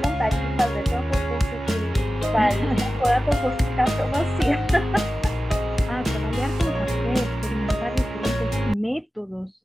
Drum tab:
HH |xxxxxxxx|xxxxxxxx|xxxxxxxo|xxxxxxxx|
SD |--o---o-|--o---o-|--oo--o-|--o---o-|
BD |oo-ooo-o|----oo--|oo-ooo--|o---oo--|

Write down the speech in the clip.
vontade de fazer tanto o curso de, de barismo quanto o curso de cafeomancia. ah, trabalhar com café, experimentar diferentes métodos